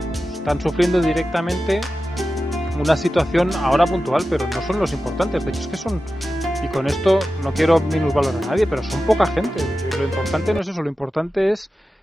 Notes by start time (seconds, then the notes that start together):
Already playing: A1 C3 F3 A3 C4 E4 G4 A4 E5
0.01 shaker
0.11 A3 C4, kick, open hi-hat
0.15 D4 F4, shaker
0.35 shaker
0.48 A#1 D3 F4, kick, shaker
0.68 shaker
0.82 E4, open hi-hat, shaker
1.02 F4, shaker
1.17 shaker
1.36 shaker
1.48 D2 A3 C4 D4 F4 A4, kick, open hi-hat, shaker
1.70 shaker
1.83 clap, shaker
2.03 shaker
2.16 A3 C4 D4 F4 G4, open hi-hat, shaker
2.35 A3 C4 D4 F4, shaker
2.52 F4, shaker
2.69 kick, shaker
2.82 A3 C4, open hi-hat
2.86 D4 F4, shaker
3.05 shaker
3.18 A#1 G4, kick, shaker
3.38 shaker
3.49 F4, open hi-hat, shaker
3.53 E4
3.72 F4, shaker
3.86 shaker
4.06 shaker
4.17 D2 A3 C4 D4 F4, kick, open hi-hat, shaker
4.39 G4, shaker
4.53 A#1 F4, clap, shaker
4.72 shaker
4.84 A#1 A3 C4 D4 F4, kick, open hi-hat, shaker
5.03 A3 C4 D4 F4, shaker
5.21 shaker
5.40 shaker
5.51 A3 C4 D4 F4, kick, open hi-hat, shaker
5.74 shaker
5.87 C2 C3 G3 F4, kick, shaker
6.07 shaker
6.21 E4, open hi-hat, shaker
6.41 F4, shaker
6.55 shaker
6.73 high bongo, shaker
6.87 F2 G3 A#3 D4 F4, kick, open hi-hat, shaker
6.92 A4
7.08 shaker
7.22 clap, shaker
7.42 shaker
7.54 G3 A#3 D4 F4 G4, open hi-hat, high bongo, shaker
7.73 G3 A#3 D4 F4, shaker
7.91 F4, shaker
8.09 kick, shaker
8.20 G3 A#3, open hi-hat, shaker
8.24 D4 E4 F4
8.42 high bongo, shaker
8.57 C2 A4, kick, shaker
8.77 shaker
8.90 E4, open hi-hat, shaker
9.11 F4, shaker
9.25 shaker
9.44 high bongo, shaker
9.57 F2 G3 A#3 D4 F4 A4, kick, open hi-hat, shaker
9.78 shaker
9.92 A#4, clap, shaker
10.12 C5, shaker
10.24 G3 A#3 D4 F4, kick, open hi-hat, high bongo, shaker
10.42 G3 A#3 D4 F4, shaker
10.55 D5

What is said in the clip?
están sufriendo directamente una situación ahora puntual, pero no son los importantes. De hecho, es que son y con esto no quiero minusvalorar a nadie, pero son poca gente. Es decir, lo importante no es eso, lo importante es